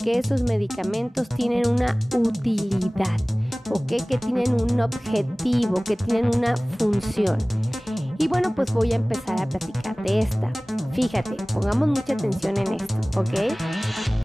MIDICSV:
0, 0, Header, 1, 5, 480
1, 0, Start_track
1, 0, Key_signature, 0, "minor"
1, 0, Tempo, 468750
1, 966, Time_signature, 4, 2, 24, 8
1, 14570, End_track
2, 0, Start_track
2, 0, Title_t, "Acid bass"
2, 0, Program_c, 0, 38
2, 1, Note_on_c, 0, 57, 75
2, 79, Note_off_c, 0, 57, 0
2, 143, Note_on_c, 0, 55, 72
2, 199, Note_off_c, 0, 55, 0
2, 244, Note_on_c, 0, 45, 71
2, 378, Note_on_c, 0, 33, 94
2, 393, Note_off_c, 0, 45, 0
2, 465, Note_off_c, 0, 33, 0
2, 475, Note_on_c, 0, 45, 75
2, 613, Note_on_c, 0, 48, 73
2, 628, Note_off_c, 0, 45, 0
2, 703, Note_off_c, 0, 48, 0
2, 712, Note_on_c, 0, 60, 98
2, 764, Note_off_c, 0, 60, 0
2, 851, Note_on_c, 0, 57, 71
2, 954, Note_on_c, 0, 48, 76
2, 970, Note_off_c, 0, 57, 0
2, 1089, Note_on_c, 0, 57, 76
2, 1105, Note_off_c, 0, 48, 0
2, 1153, Note_off_c, 0, 57, 0
2, 1192, Note_on_c, 0, 52, 73
2, 1244, Note_off_c, 0, 52, 0
2, 1335, Note_on_c, 0, 47, 94
2, 1395, Note_off_c, 0, 47, 0
2, 1442, Note_on_c, 0, 57, 75
2, 1519, Note_off_c, 0, 57, 0
2, 1581, Note_on_c, 0, 55, 74
2, 1639, Note_off_c, 0, 55, 0
2, 1682, Note_on_c, 0, 45, 73
2, 1824, Note_on_c, 0, 33, 98
2, 1839, Note_off_c, 0, 45, 0
2, 1908, Note_off_c, 0, 33, 0
2, 1927, Note_on_c, 0, 45, 77
2, 2066, Note_on_c, 0, 48, 70
2, 2082, Note_off_c, 0, 45, 0
2, 2149, Note_off_c, 0, 48, 0
2, 2165, Note_on_c, 0, 60, 94
2, 2211, Note_off_c, 0, 60, 0
2, 2303, Note_on_c, 0, 57, 73
2, 2403, Note_on_c, 0, 48, 74
2, 2418, Note_off_c, 0, 57, 0
2, 2541, Note_on_c, 0, 57, 73
2, 2557, Note_off_c, 0, 48, 0
2, 2598, Note_off_c, 0, 57, 0
2, 2643, Note_on_c, 0, 52, 72
2, 2690, Note_off_c, 0, 52, 0
2, 2782, Note_on_c, 0, 47, 95
2, 2839, Note_off_c, 0, 47, 0
2, 2887, Note_on_c, 0, 57, 75
2, 2962, Note_off_c, 0, 57, 0
2, 3025, Note_on_c, 0, 55, 74
2, 3080, Note_off_c, 0, 55, 0
2, 3126, Note_on_c, 0, 45, 75
2, 3262, Note_on_c, 0, 33, 98
2, 3278, Note_off_c, 0, 45, 0
2, 3347, Note_off_c, 0, 33, 0
2, 3363, Note_on_c, 0, 45, 75
2, 3499, Note_on_c, 0, 48, 71
2, 3515, Note_off_c, 0, 45, 0
2, 3586, Note_off_c, 0, 48, 0
2, 3606, Note_on_c, 0, 60, 98
2, 3651, Note_off_c, 0, 60, 0
2, 3745, Note_on_c, 0, 57, 73
2, 3842, Note_on_c, 0, 48, 78
2, 3857, Note_off_c, 0, 57, 0
2, 3983, Note_on_c, 0, 57, 72
2, 3999, Note_off_c, 0, 48, 0
2, 4039, Note_off_c, 0, 57, 0
2, 4086, Note_on_c, 0, 52, 72
2, 4131, Note_off_c, 0, 52, 0
2, 4219, Note_on_c, 0, 47, 95
2, 4277, Note_off_c, 0, 47, 0
2, 4322, Note_on_c, 0, 57, 78
2, 4399, Note_off_c, 0, 57, 0
2, 4456, Note_on_c, 0, 55, 74
2, 4516, Note_off_c, 0, 55, 0
2, 4563, Note_on_c, 0, 45, 74
2, 4703, Note_on_c, 0, 33, 94
2, 4719, Note_off_c, 0, 45, 0
2, 4788, Note_off_c, 0, 33, 0
2, 4804, Note_on_c, 0, 45, 78
2, 4942, Note_on_c, 0, 48, 72
2, 4958, Note_off_c, 0, 45, 0
2, 5027, Note_off_c, 0, 48, 0
2, 5043, Note_on_c, 0, 60, 100
2, 5089, Note_off_c, 0, 60, 0
2, 5181, Note_on_c, 0, 57, 74
2, 5282, Note_on_c, 0, 48, 77
2, 5297, Note_off_c, 0, 57, 0
2, 5418, Note_on_c, 0, 57, 74
2, 5433, Note_off_c, 0, 48, 0
2, 5477, Note_off_c, 0, 57, 0
2, 5524, Note_on_c, 0, 52, 72
2, 5570, Note_off_c, 0, 52, 0
2, 5659, Note_on_c, 0, 47, 98
2, 5717, Note_off_c, 0, 47, 0
2, 5765, Note_on_c, 0, 57, 74
2, 5840, Note_off_c, 0, 57, 0
2, 5903, Note_on_c, 0, 55, 71
2, 5959, Note_off_c, 0, 55, 0
2, 6009, Note_on_c, 0, 57, 69
2, 6053, Note_off_c, 0, 57, 0
2, 6142, Note_on_c, 0, 43, 73
2, 6199, Note_off_c, 0, 43, 0
2, 6248, Note_on_c, 0, 57, 96
2, 6322, Note_off_c, 0, 57, 0
2, 6381, Note_on_c, 0, 45, 97
2, 6438, Note_off_c, 0, 45, 0
2, 6485, Note_on_c, 0, 45, 100
2, 6530, Note_off_c, 0, 45, 0
2, 6622, Note_on_c, 0, 47, 70
2, 6726, Note_on_c, 0, 48, 77
2, 6742, Note_off_c, 0, 47, 0
2, 6857, Note_on_c, 0, 57, 75
2, 6872, Note_off_c, 0, 48, 0
2, 6916, Note_off_c, 0, 57, 0
2, 6961, Note_on_c, 0, 52, 75
2, 7008, Note_off_c, 0, 52, 0
2, 7095, Note_on_c, 0, 47, 95
2, 7155, Note_off_c, 0, 47, 0
2, 7197, Note_on_c, 0, 57, 80
2, 7277, Note_off_c, 0, 57, 0
2, 7337, Note_on_c, 0, 55, 73
2, 7396, Note_off_c, 0, 55, 0
2, 7440, Note_on_c, 0, 45, 74
2, 7575, Note_on_c, 0, 33, 100
2, 7590, Note_off_c, 0, 45, 0
2, 7664, Note_off_c, 0, 33, 0
2, 7681, Note_on_c, 0, 45, 73
2, 7820, Note_on_c, 0, 48, 74
2, 7836, Note_off_c, 0, 45, 0
2, 7906, Note_off_c, 0, 48, 0
2, 7923, Note_on_c, 0, 60, 92
2, 7970, Note_off_c, 0, 60, 0
2, 8057, Note_on_c, 0, 57, 73
2, 8159, Note_on_c, 0, 48, 78
2, 8175, Note_off_c, 0, 57, 0
2, 8298, Note_on_c, 0, 57, 72
2, 8313, Note_off_c, 0, 48, 0
2, 8357, Note_off_c, 0, 57, 0
2, 8404, Note_on_c, 0, 52, 72
2, 8450, Note_off_c, 0, 52, 0
2, 8535, Note_on_c, 0, 47, 97
2, 8595, Note_off_c, 0, 47, 0
2, 8644, Note_on_c, 0, 57, 75
2, 8720, Note_off_c, 0, 57, 0
2, 8781, Note_on_c, 0, 55, 74
2, 8838, Note_off_c, 0, 55, 0
2, 8884, Note_on_c, 0, 45, 74
2, 9023, Note_on_c, 0, 33, 99
2, 9038, Note_off_c, 0, 45, 0
2, 9108, Note_off_c, 0, 33, 0
2, 9128, Note_on_c, 0, 45, 77
2, 9263, Note_on_c, 0, 48, 75
2, 9278, Note_off_c, 0, 45, 0
2, 9347, Note_off_c, 0, 48, 0
2, 9365, Note_on_c, 0, 60, 101
2, 9410, Note_off_c, 0, 60, 0
2, 9503, Note_on_c, 0, 57, 77
2, 9604, Note_on_c, 0, 48, 77
2, 9619, Note_off_c, 0, 57, 0
2, 9740, Note_on_c, 0, 57, 72
2, 9755, Note_off_c, 0, 48, 0
2, 9798, Note_off_c, 0, 57, 0
2, 9842, Note_on_c, 0, 52, 69
2, 9889, Note_off_c, 0, 52, 0
2, 9978, Note_on_c, 0, 47, 94
2, 10037, Note_off_c, 0, 47, 0
2, 10086, Note_on_c, 0, 57, 79
2, 10161, Note_off_c, 0, 57, 0
2, 10218, Note_on_c, 0, 55, 73
2, 10277, Note_off_c, 0, 55, 0
2, 10320, Note_on_c, 0, 45, 75
2, 10455, Note_on_c, 0, 33, 97
2, 10470, Note_off_c, 0, 45, 0
2, 10544, Note_off_c, 0, 33, 0
2, 10556, Note_on_c, 0, 45, 76
2, 10697, Note_on_c, 0, 48, 75
2, 10712, Note_off_c, 0, 45, 0
2, 10785, Note_off_c, 0, 48, 0
2, 10800, Note_on_c, 0, 60, 102
2, 10848, Note_off_c, 0, 60, 0
2, 10940, Note_on_c, 0, 57, 75
2, 11046, Note_on_c, 0, 48, 81
2, 11061, Note_off_c, 0, 57, 0
2, 11179, Note_on_c, 0, 57, 75
2, 11194, Note_off_c, 0, 48, 0
2, 11237, Note_off_c, 0, 57, 0
2, 11282, Note_on_c, 0, 52, 75
2, 11329, Note_off_c, 0, 52, 0
2, 11421, Note_on_c, 0, 47, 99
2, 11479, Note_off_c, 0, 47, 0
2, 11524, Note_on_c, 0, 57, 75
2, 11600, Note_off_c, 0, 57, 0
2, 11657, Note_on_c, 0, 55, 73
2, 11716, Note_off_c, 0, 55, 0
2, 11763, Note_on_c, 0, 45, 68
2, 11901, Note_on_c, 0, 33, 98
2, 11916, Note_off_c, 0, 45, 0
2, 11987, Note_off_c, 0, 33, 0
2, 12007, Note_on_c, 0, 45, 78
2, 12145, Note_on_c, 0, 48, 73
2, 12160, Note_off_c, 0, 45, 0
2, 12229, Note_off_c, 0, 48, 0
2, 12248, Note_on_c, 0, 60, 100
2, 12292, Note_off_c, 0, 60, 0
2, 12384, Note_on_c, 0, 57, 70
2, 12485, Note_on_c, 0, 48, 78
2, 12500, Note_off_c, 0, 57, 0
2, 12623, Note_on_c, 0, 57, 74
2, 12639, Note_off_c, 0, 48, 0
2, 12679, Note_off_c, 0, 57, 0
2, 12727, Note_on_c, 0, 52, 74
2, 12771, Note_off_c, 0, 52, 0
2, 12865, Note_on_c, 0, 47, 98
2, 12920, Note_off_c, 0, 47, 0
2, 12966, Note_on_c, 0, 57, 76
2, 13041, Note_off_c, 0, 57, 0
2, 13103, Note_on_c, 0, 55, 77
2, 13159, Note_off_c, 0, 55, 0
2, 13205, Note_on_c, 0, 45, 75
2, 13344, Note_on_c, 0, 33, 101
2, 13360, Note_off_c, 0, 45, 0
2, 13428, Note_off_c, 0, 33, 0
2, 13446, Note_on_c, 0, 45, 79
2, 13584, Note_on_c, 0, 48, 71
2, 13599, Note_off_c, 0, 45, 0
2, 13668, Note_off_c, 0, 48, 0
2, 13684, Note_on_c, 0, 52, 96
2, 13730, Note_off_c, 0, 52, 0
2, 13818, Note_on_c, 0, 57, 96
2, 13854, Note_off_c, 0, 57, 0
2, 13923, Note_on_c, 0, 52, 96
2, 14062, Note_on_c, 0, 57, 76
2, 14077, Note_off_c, 0, 52, 0
2, 14147, Note_off_c, 0, 57, 0
2, 14166, Note_on_c, 0, 45, 75
2, 14241, Note_off_c, 0, 45, 0
2, 14303, Note_on_c, 0, 57, 71
2, 14360, Note_off_c, 0, 57, 0
2, 14406, Note_on_c, 0, 45, 78
2, 14559, Note_off_c, 0, 45, 0
2, 14570, End_track
3, 0, Start_track
3, 0, Title_t, "Analog synth bass"
3, 0, Program_c, 1, 38
3, 14405, Note_on_c, 1, 33, 93
3, 14521, Note_off_c, 1, 33, 0
3, 14570, End_track
4, 0, Start_track
4, 0, Title_t, "Reverse cymbal"
4, 0, Program_c, 2, 119
4, 13443, Note_on_c, 2, 60, 68
4, 14404, Note_off_c, 2, 60, 0
4, 14570, End_track
5, 0, Start_track
5, 0, Title_t, "Drums"
5, 1, Note_on_c, 9, 42, 39
5, 103, Note_off_c, 9, 42, 0
5, 141, Note_on_c, 9, 42, 27
5, 244, Note_off_c, 9, 42, 0
5, 246, Note_on_c, 9, 42, 71
5, 348, Note_off_c, 9, 42, 0
5, 383, Note_on_c, 9, 42, 29
5, 484, Note_off_c, 9, 42, 0
5, 484, Note_on_c, 9, 42, 40
5, 586, Note_off_c, 9, 42, 0
5, 722, Note_on_c, 9, 42, 67
5, 825, Note_off_c, 9, 42, 0
5, 857, Note_on_c, 9, 42, 30
5, 959, Note_off_c, 9, 42, 0
5, 960, Note_on_c, 9, 42, 39
5, 1062, Note_off_c, 9, 42, 0
5, 1197, Note_on_c, 9, 42, 68
5, 1300, Note_off_c, 9, 42, 0
5, 1338, Note_on_c, 9, 42, 28
5, 1440, Note_off_c, 9, 42, 0
5, 1442, Note_on_c, 9, 42, 40
5, 1544, Note_off_c, 9, 42, 0
5, 1681, Note_on_c, 9, 42, 70
5, 1783, Note_off_c, 9, 42, 0
5, 1817, Note_on_c, 9, 42, 30
5, 1919, Note_off_c, 9, 42, 0
5, 1921, Note_on_c, 9, 42, 40
5, 2023, Note_off_c, 9, 42, 0
5, 2059, Note_on_c, 9, 42, 27
5, 2162, Note_off_c, 9, 42, 0
5, 2163, Note_on_c, 9, 42, 72
5, 2265, Note_off_c, 9, 42, 0
5, 2300, Note_on_c, 9, 42, 30
5, 2402, Note_off_c, 9, 42, 0
5, 2402, Note_on_c, 9, 42, 41
5, 2505, Note_off_c, 9, 42, 0
5, 2642, Note_on_c, 9, 42, 68
5, 2744, Note_off_c, 9, 42, 0
5, 2779, Note_on_c, 9, 42, 31
5, 2881, Note_off_c, 9, 42, 0
5, 2882, Note_on_c, 9, 42, 39
5, 2984, Note_off_c, 9, 42, 0
5, 3121, Note_on_c, 9, 42, 66
5, 3223, Note_off_c, 9, 42, 0
5, 3260, Note_on_c, 9, 42, 27
5, 3362, Note_off_c, 9, 42, 0
5, 3364, Note_on_c, 9, 42, 37
5, 3467, Note_off_c, 9, 42, 0
5, 3605, Note_on_c, 9, 42, 69
5, 3708, Note_off_c, 9, 42, 0
5, 3741, Note_on_c, 9, 42, 30
5, 3841, Note_off_c, 9, 42, 0
5, 3841, Note_on_c, 9, 42, 38
5, 3944, Note_off_c, 9, 42, 0
5, 3979, Note_on_c, 9, 42, 27
5, 4081, Note_off_c, 9, 42, 0
5, 4082, Note_on_c, 9, 42, 69
5, 4184, Note_off_c, 9, 42, 0
5, 4218, Note_on_c, 9, 42, 29
5, 4321, Note_off_c, 9, 42, 0
5, 4323, Note_on_c, 9, 42, 39
5, 4425, Note_off_c, 9, 42, 0
5, 4561, Note_on_c, 9, 42, 67
5, 4664, Note_off_c, 9, 42, 0
5, 4697, Note_on_c, 9, 42, 30
5, 4800, Note_off_c, 9, 42, 0
5, 4800, Note_on_c, 9, 42, 38
5, 4903, Note_off_c, 9, 42, 0
5, 5039, Note_on_c, 9, 42, 64
5, 5141, Note_off_c, 9, 42, 0
5, 5178, Note_on_c, 9, 42, 27
5, 5280, Note_off_c, 9, 42, 0
5, 5280, Note_on_c, 9, 42, 37
5, 5383, Note_off_c, 9, 42, 0
5, 5521, Note_on_c, 9, 42, 67
5, 5623, Note_off_c, 9, 42, 0
5, 5658, Note_on_c, 9, 42, 27
5, 5759, Note_off_c, 9, 42, 0
5, 5759, Note_on_c, 9, 42, 37
5, 5862, Note_off_c, 9, 42, 0
5, 5897, Note_on_c, 9, 42, 26
5, 5999, Note_off_c, 9, 42, 0
5, 5999, Note_on_c, 9, 42, 67
5, 6101, Note_off_c, 9, 42, 0
5, 6134, Note_on_c, 9, 42, 28
5, 6237, Note_off_c, 9, 42, 0
5, 6241, Note_on_c, 9, 42, 38
5, 6343, Note_off_c, 9, 42, 0
5, 6478, Note_on_c, 9, 42, 66
5, 6580, Note_off_c, 9, 42, 0
5, 6614, Note_on_c, 9, 42, 28
5, 6717, Note_off_c, 9, 42, 0
5, 6720, Note_on_c, 9, 42, 37
5, 6822, Note_off_c, 9, 42, 0
5, 6959, Note_on_c, 9, 42, 61
5, 7061, Note_off_c, 9, 42, 0
5, 7099, Note_on_c, 9, 42, 26
5, 7201, Note_off_c, 9, 42, 0
5, 7201, Note_on_c, 9, 42, 36
5, 7303, Note_off_c, 9, 42, 0
5, 7441, Note_on_c, 9, 42, 65
5, 7544, Note_off_c, 9, 42, 0
5, 7577, Note_on_c, 9, 42, 28
5, 7680, Note_off_c, 9, 42, 0
5, 7682, Note_on_c, 9, 42, 35
5, 7785, Note_off_c, 9, 42, 0
5, 7818, Note_on_c, 9, 42, 26
5, 7919, Note_off_c, 9, 42, 0
5, 7919, Note_on_c, 9, 42, 68
5, 8022, Note_off_c, 9, 42, 0
5, 8058, Note_on_c, 9, 42, 28
5, 8160, Note_off_c, 9, 42, 0
5, 8160, Note_on_c, 9, 42, 37
5, 8263, Note_off_c, 9, 42, 0
5, 8402, Note_on_c, 9, 42, 64
5, 8504, Note_off_c, 9, 42, 0
5, 8537, Note_on_c, 9, 42, 28
5, 8640, Note_off_c, 9, 42, 0
5, 8642, Note_on_c, 9, 42, 37
5, 8744, Note_off_c, 9, 42, 0
5, 8881, Note_on_c, 9, 42, 61
5, 8983, Note_off_c, 9, 42, 0
5, 9021, Note_on_c, 9, 42, 26
5, 9122, Note_off_c, 9, 42, 0
5, 9122, Note_on_c, 9, 42, 36
5, 9224, Note_off_c, 9, 42, 0
5, 9361, Note_on_c, 9, 42, 65
5, 9463, Note_off_c, 9, 42, 0
5, 9496, Note_on_c, 9, 42, 28
5, 9598, Note_off_c, 9, 42, 0
5, 9600, Note_on_c, 9, 42, 36
5, 9702, Note_off_c, 9, 42, 0
5, 9740, Note_on_c, 9, 42, 25
5, 9841, Note_off_c, 9, 42, 0
5, 9841, Note_on_c, 9, 42, 67
5, 9944, Note_off_c, 9, 42, 0
5, 9979, Note_on_c, 9, 42, 28
5, 10077, Note_off_c, 9, 42, 0
5, 10077, Note_on_c, 9, 42, 38
5, 10180, Note_off_c, 9, 42, 0
5, 10318, Note_on_c, 9, 42, 62
5, 10421, Note_off_c, 9, 42, 0
5, 10458, Note_on_c, 9, 42, 27
5, 10560, Note_off_c, 9, 42, 0
5, 10562, Note_on_c, 9, 42, 38
5, 10665, Note_off_c, 9, 42, 0
5, 10801, Note_on_c, 9, 42, 65
5, 10904, Note_off_c, 9, 42, 0
5, 10941, Note_on_c, 9, 42, 27
5, 11043, Note_off_c, 9, 42, 0
5, 11043, Note_on_c, 9, 42, 38
5, 11146, Note_off_c, 9, 42, 0
5, 11282, Note_on_c, 9, 42, 67
5, 11385, Note_off_c, 9, 42, 0
5, 11418, Note_on_c, 9, 42, 28
5, 11521, Note_off_c, 9, 42, 0
5, 11525, Note_on_c, 9, 42, 37
5, 11627, Note_off_c, 9, 42, 0
5, 11662, Note_on_c, 9, 42, 27
5, 11763, Note_off_c, 9, 42, 0
5, 11763, Note_on_c, 9, 42, 70
5, 11865, Note_off_c, 9, 42, 0
5, 11900, Note_on_c, 9, 42, 28
5, 12001, Note_off_c, 9, 42, 0
5, 12001, Note_on_c, 9, 42, 39
5, 12104, Note_off_c, 9, 42, 0
5, 12242, Note_on_c, 9, 42, 64
5, 12344, Note_off_c, 9, 42, 0
5, 12379, Note_on_c, 9, 42, 28
5, 12481, Note_off_c, 9, 42, 0
5, 12481, Note_on_c, 9, 42, 41
5, 12583, Note_off_c, 9, 42, 0
5, 12618, Note_on_c, 9, 42, 28
5, 12720, Note_off_c, 9, 42, 0
5, 12721, Note_on_c, 9, 42, 64
5, 12824, Note_off_c, 9, 42, 0
5, 12858, Note_on_c, 9, 42, 29
5, 12960, Note_off_c, 9, 42, 0
5, 12962, Note_on_c, 9, 42, 40
5, 13064, Note_off_c, 9, 42, 0
5, 13097, Note_on_c, 9, 42, 29
5, 13200, Note_off_c, 9, 42, 0
5, 13200, Note_on_c, 9, 42, 68
5, 13302, Note_off_c, 9, 42, 0
5, 13339, Note_on_c, 9, 42, 30
5, 13440, Note_off_c, 9, 42, 0
5, 13440, Note_on_c, 9, 42, 39
5, 13542, Note_off_c, 9, 42, 0
5, 13578, Note_on_c, 9, 42, 27
5, 13680, Note_off_c, 9, 42, 0
5, 13680, Note_on_c, 9, 42, 70
5, 13782, Note_off_c, 9, 42, 0
5, 13819, Note_on_c, 9, 42, 30
5, 13921, Note_off_c, 9, 42, 0
5, 13922, Note_on_c, 9, 42, 41
5, 14024, Note_off_c, 9, 42, 0
5, 14057, Note_on_c, 9, 42, 27
5, 14158, Note_off_c, 9, 42, 0
5, 14158, Note_on_c, 9, 42, 68
5, 14261, Note_off_c, 9, 42, 0
5, 14296, Note_on_c, 9, 42, 30
5, 14398, Note_off_c, 9, 42, 0
5, 14404, Note_on_c, 9, 36, 103
5, 14405, Note_on_c, 9, 51, 80
5, 14506, Note_off_c, 9, 36, 0
5, 14507, Note_off_c, 9, 51, 0
5, 14570, End_track
0, 0, End_of_file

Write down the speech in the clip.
que esos medicamentos tienen una utilidad, ¿ok? Que tienen un objetivo, que tienen una función. Y bueno, pues voy a empezar a platicar de esta. Fíjate, pongamos mucha atención en esto, ¿ok?